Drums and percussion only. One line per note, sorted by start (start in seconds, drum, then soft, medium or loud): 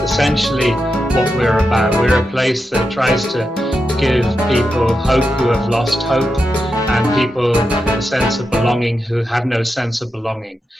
0.10 cowbell medium
0.10 high conga soft
0.10 maracas soft
0.27 cowbell medium
0.27 high conga medium
0.27 maracas soft
0.44 high conga soft
0.44 maracas medium
0.61 cowbell loud
0.61 high conga soft
0.61 claves medium
0.61 maracas medium
0.77 high conga soft
0.77 maracas soft
0.93 cowbell medium
0.93 high conga medium
0.93 maracas soft
1.10 low conga medium
1.10 claves medium
1.10 maracas medium
1.26 cowbell loud
1.26 high conga soft
1.26 low conga medium
1.26 maracas loud
1.43 high conga soft
1.43 maracas soft
1.59 cowbell medium
1.59 high conga medium
1.59 claves medium
1.59 maracas soft
1.76 high conga medium
1.76 maracas medium
1.92 cowbell loud
1.92 high conga medium
1.92 claves medium
1.92 maracas loud
2.08 cowbell medium
2.08 high conga loud
2.08 claves loud
2.08 maracas loud
2.74 cowbell loud
2.74 high conga loud
2.74 claves loud
2.74 maracas loud
3.07 cowbell loud
3.07 high conga medium
3.07 claves loud
3.07 maracas medium
3.23 cowbell loud
3.23 high conga soft
3.23 claves medium
3.23 maracas medium
3.40 high conga soft
3.40 maracas soft
3.56 cowbell medium
3.56 high conga medium
3.56 maracas soft
3.72 low conga medium
3.72 claves medium
3.72 maracas medium
3.89 cowbell loud
3.89 high conga soft
3.89 low conga medium
3.89 maracas medium
4.06 high conga soft
4.06 maracas soft
4.22 cowbell medium
4.22 high conga medium
4.22 claves medium
4.22 maracas soft
4.38 high conga medium
4.38 maracas medium
4.55 cowbell loud
4.55 high conga soft
4.55 maracas medium
4.71 cowbell medium
4.71 high conga soft
4.71 claves medium
4.71 maracas soft
4.89 cowbell medium
4.89 high conga medium
4.89 maracas soft
5.05 maracas medium
5.21 cowbell loud
5.21 high conga soft
5.21 claves medium
5.21 maracas medium
5.39 cowbell medium
5.39 high conga soft
5.39 maracas soft
5.54 cowbell medium
5.54 high conga medium
5.54 maracas soft
5.72 maracas medium
5.87 cowbell loud
5.87 high conga soft
5.87 claves medium
5.87 maracas medium
6.05 high conga soft
6.05 maracas soft
6.21 cowbell medium
6.21 high conga medium
6.21 maracas soft
6.38 low conga medium
6.38 claves medium
6.38 maracas medium
6.54 cowbell loud
6.54 high conga soft
6.54 low conga medium
6.54 maracas medium
6.72 high conga soft
6.72 maracas soft
6.87 cowbell medium
6.87 high conga medium
6.87 claves medium
6.87 maracas soft
7.04 high conga medium
7.04 maracas medium
7.54 cowbell medium
7.54 high conga medium
7.54 claves loud
7.54 maracas loud
7.70 cowbell loud
7.70 high conga loud
7.70 claves medium
7.70 maracas loud
7.87 cowbell loud
7.87 high conga medium
7.87 claves loud
7.87 maracas medium
8.20 cowbell medium
8.20 high conga loud
8.20 claves loud
8.20 maracas loud
8.53 low bongo loud
8.53 low conga loud
8.53 claves medium
8.53 maracas loud